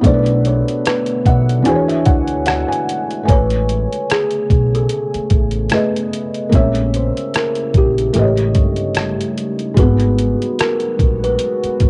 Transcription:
Already playing: B3
0.01 B1 B2 D3 A3 D4, kick, closed hi-hat
0.05 A3 C5 D5
0.13 B4
0.26 closed hi-hat
0.45 C#5, closed hi-hat
0.68 closed hi-hat
0.86 B4, cross-stick, closed hi-hat
1.06 closed hi-hat
1.26 B1 E5 F#5, kick, closed hi-hat
1.49 closed hi-hat
1.62 E2 D3 E3 G#3 D4 F#4 C#5 G#5, closed hi-hat
1.67 G#4 C5
1.75 C#5
1.88 E5, closed hi-hat
2.05 D2 F#5, kick, closed hi-hat
2.28 closed hi-hat
2.46 F#5, cross-stick, closed hi-hat
2.68 G#5
2.72 closed hi-hat
2.89 closed hi-hat
3.10 closed hi-hat
3.23 A3 G#5
3.27 A1 C#3 A3 B3 B4 C#5 G#5, kick, closed hi-hat
3.32 B4
3.50 closed hi-hat
3.69 closed hi-hat
3.93 closed hi-hat
4.10 G#4, cross-stick, closed hi-hat
4.31 closed hi-hat
4.50 B1, kick, closed hi-hat
4.75 A4, closed hi-hat
4.89 closed hi-hat
5.14 muted upright bass stroke, closed hi-hat
5.30 A1, kick, closed hi-hat
5.51 closed hi-hat
5.70 A3 G#4 B4, cross-stick, closed hi-hat
5.74 D#5
5.96 closed hi-hat
6.13 closed hi-hat
6.34 closed hi-hat
6.49 A#1 C#3 G#3 A#3 E4, kick, closed hi-hat
6.54 C#4 C#5 E5
6.75 closed hi-hat
6.94 C5, closed hi-hat
7.17 closed hi-hat
7.34 A#4, cross-stick, closed hi-hat
7.55 closed hi-hat
7.74 A#1 G4, kick, closed hi-hat
7.98 closed hi-hat
8.13 A1 G3 A3 D#4 G4 B4, closed hi-hat
8.19 D#5
8.24 C#5
8.37 closed hi-hat
8.55 G1, kick, closed hi-hat
8.76 closed hi-hat
8.95 cross-stick, closed hi-hat
9.21 closed hi-hat
9.38 closed hi-hat
9.59 closed hi-hat
9.74 G#1 F#3 G#3 B3 F#4, kick, closed hi-hat
9.79 B3 G#4 B4
10.00 closed hi-hat
10.18 closed hi-hat
10.42 closed hi-hat
10.59 A#4, cross-stick, closed hi-hat
10.80 closed hi-hat
10.99 A#1, kick, closed hi-hat
11.24 B4, closed hi-hat
11.39 closed hi-hat
11.63 muted upright bass stroke, closed hi-hat
11.80 G#1, kick, closed hi-hat

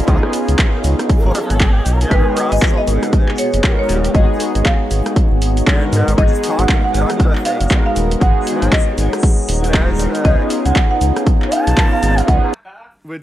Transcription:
Already playing: B3 F4 C#5 D#5 F5
0.07 C#2 B3 C#4 D#4 F4 G#4, kick, closed hi-hat, shaker
0.23 cross-stick
0.33 open hi-hat, shaker
0.48 C#2, closed hi-hat, shaker
0.59 kick, clap, closed hi-hat, shaker
0.84 C#2, open hi-hat, shaker
0.99 cross-stick, closed hi-hat, shaker
1.09 kick, closed hi-hat, shaker
1.25 G#1
1.35 open hi-hat, shaker
1.50 G#1, closed hi-hat, shaker
1.60 kick, clap, closed hi-hat, shaker
1.86 B1, open hi-hat, shaker
2.01 closed hi-hat, shaker
2.10 G#1 G#3 B3 D#4 F#4 G#4 B4 D#5, kick, closed hi-hat, shaker
2.37 open hi-hat, shaker
2.52 G#1 G#4 D#5, closed hi-hat, shaker
2.62 kick, clap, closed hi-hat, shaker
2.78 D#5
2.86 G#1 F#5, open hi-hat, shaker
3.03 cross-stick, closed hi-hat, shaker
3.13 kick, closed hi-hat, shaker
3.29 clap
3.38 C#5, open hi-hat, shaker
3.54 F#1, closed hi-hat, shaker
3.63 G#3 B3 D#4 F#4 A#4, kick, clap, closed hi-hat, shaker
3.79 C#5
3.89 D#1, open hi-hat, shaker
4.05 closed hi-hat, shaker
4.13 G#1 G#3 B3 D#4 F#4 G#4 D#5, kick, closed hi-hat, shaker
4.40 open hi-hat, shaker
4.55 G#1, closed hi-hat, shaker
4.65 F5, kick, clap, closed hi-hat, shaker
4.91 G#1, open hi-hat, shaker
5.06 cross-stick, closed hi-hat, shaker
5.16 kick, closed hi-hat, shaker
5.32 G#1
5.42 open hi-hat, shaker
5.57 closed hi-hat, shaker
5.67 G#3 B3 D#4 F#4 A#4, kick, clap, closed hi-hat, shaker
5.93 G#2, open hi-hat, shaker
6.08 G#1, closed hi-hat, shaker
6.17 G#1 G#3 B3 D#4 F#4 G#4 A#4 D#5, kick, closed hi-hat, shaker
6.44 open hi-hat, shaker
6.59 G#1 F#5, closed hi-hat, shaker
6.69 kick, clap, closed hi-hat, shaker
6.84 F#5
6.94 G#1, open hi-hat, shaker
7.10 cross-stick, closed hi-hat, shaker
7.20 kick, closed hi-hat, shaker
7.35 clap
7.45 F5, open hi-hat, shaker
7.60 F#1, closed hi-hat, shaker
7.70 G#3 B3 D#4 F#4 A#4, kick, clap, closed hi-hat, shaker
7.86 F5
7.96 D#1, open hi-hat, shaker
8.11 closed hi-hat, shaker
8.20 G#1 G#3 B3 D#4 F#4 G#4 F#5, kick, closed hi-hat, shaker
8.47 open hi-hat, shaker
8.62 G#1, closed hi-hat, shaker
8.72 D#5, kick, clap, closed hi-hat, shaker
8.98 G#1, open hi-hat, shaker
9.13 cross-stick, closed hi-hat, shaker
9.23 kick, closed hi-hat, shaker
9.49 D#1, open hi-hat, shaker
9.64 closed hi-hat, shaker
9.73 G#3 B3 D#4 F#4 A#4, kick, clap, closed hi-hat, shaker
10.00 open hi-hat, shaker
10.15 closed hi-hat, shaker
10.24 C#2 B3 C#4 D#4 F4 G#4 C#5 D#5, kick, closed hi-hat, shaker
10.50 open hi-hat, shaker
10.66 C#2 F#5, closed hi-hat, shaker
10.76 F5, kick, clap, closed hi-hat, shaker
10.91 F#5
11.01 C#2, open hi-hat, shaker
11.16 cross-stick, closed hi-hat, shaker
11.27 kick, closed hi-hat, shaker
11.42 clap
11.52 F5, open hi-hat, shaker
11.67 B1, closed hi-hat, shaker
11.77 B3 C#4 D#4 F4 A#4, kick, clap, closed hi-hat, shaker
11.93 F5
12.03 G#1, open hi-hat, shaker
12.18 closed hi-hat, shaker
12.27 C#2 B3 C#4 D#4 F4 G#4 F#5, kick, closed hi-hat, shaker

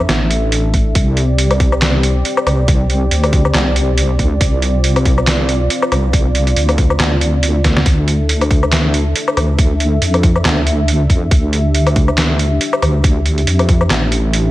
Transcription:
Already playing: D4 A4 E5
0.09 A1, snare, closed hi-hat
0.31 closed hi-hat
0.52 closed hi-hat
0.74 kick, closed hi-hat
0.95 C2 C4 G4 D5, kick, closed hi-hat
1.17 closed hi-hat
1.38 closed hi-hat
1.51 closed hi-hat, low woodblock
1.60 kick, closed hi-hat
1.72 low woodblock
1.82 snare, clap, closed hi-hat
2.03 closed hi-hat
2.25 closed hi-hat
2.37 low woodblock
2.46 C2, closed hi-hat, low woodblock
2.68 kick, closed hi-hat
2.90 closed hi-hat
3.11 D2, closed hi-hat
3.24 closed hi-hat, low woodblock
3.33 kick, closed hi-hat
3.45 low woodblock
3.54 C2, snare, clap, closed hi-hat
3.76 closed hi-hat
3.98 closed hi-hat
4.19 D2, kick, closed hi-hat
4.41 C2 F4, kick, closed hi-hat
4.62 closed hi-hat
4.84 closed hi-hat
4.96 closed hi-hat, low woodblock
5.05 kick, closed hi-hat
5.18 low woodblock
5.27 snare, clap, closed hi-hat
5.49 closed hi-hat
5.70 closed hi-hat
5.82 low woodblock
5.92 C2, closed hi-hat, low woodblock
6.13 kick, closed hi-hat
6.35 closed hi-hat
6.47 closed hi-hat
6.56 D2, closed hi-hat
6.69 closed hi-hat, low woodblock
6.78 kick, closed hi-hat
6.90 low woodblock
7.00 D2, snare, clap, closed hi-hat
7.21 closed hi-hat
7.43 closed hi-hat
7.64 kick, snare, closed hi-hat
7.77 snare
7.86 D2 D4 A4 E5, kick, closed hi-hat
8.08 closed hi-hat
8.29 closed hi-hat
8.41 closed hi-hat, low woodblock
8.51 kick, closed hi-hat
8.63 low woodblock
8.72 snare, clap, closed hi-hat
8.94 closed hi-hat
9.16 closed hi-hat
9.28 low woodblock
9.37 D2, closed hi-hat, low woodblock
9.59 kick, closed hi-hat
9.80 closed hi-hat
10.02 F2, closed hi-hat
10.14 closed hi-hat, low woodblock
10.23 kick, closed hi-hat
10.36 low woodblock
10.45 D2, snare, clap, closed hi-hat
10.67 closed hi-hat
10.88 closed hi-hat
11.10 F2, kick, closed hi-hat
11.31 D2 G4, kick, closed hi-hat
11.53 closed hi-hat
11.75 closed hi-hat
11.87 closed hi-hat, low woodblock
11.96 kick, closed hi-hat
12.08 low woodblock
12.18 snare, clap, closed hi-hat
12.39 closed hi-hat
12.61 closed hi-hat
12.73 low woodblock
12.82 D2, closed hi-hat, low woodblock
13.04 kick, closed hi-hat
13.26 closed hi-hat
13.38 closed hi-hat
13.47 F2, closed hi-hat
13.59 closed hi-hat, low woodblock
13.69 kick, closed hi-hat
13.81 low woodblock
13.90 A1, snare, clap, closed hi-hat
14.12 closed hi-hat
14.33 closed hi-hat

